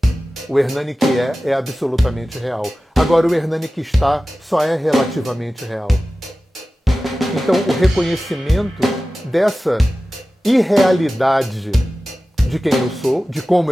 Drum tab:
CC |------------|------------|------------|------------|
HH |x-x-x-x-x-x-|x-x-x-x-x-x-|x-x-x-x-x-x-|x-x-x-------|
SD |------o-----|------o-----|------o-----|------oooooo|
BD |o-----------|o-----o-----|o-----------|o-----o-----|

CC |x-----------|------------|------------|
HH |--x-x-x-x-x-|x-x-x-x-x-x-|x-x-x-x-x-x-|
SD |------o-----|------o-----|------o-----|
BD |o---o-------|o-----------|o---o-------|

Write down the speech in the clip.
O Hernani que é é absolutamente real. Agora, o Hernani que está só é relativamente real. Então, o reconhecimento dessa irrealidade de quem eu sou, de como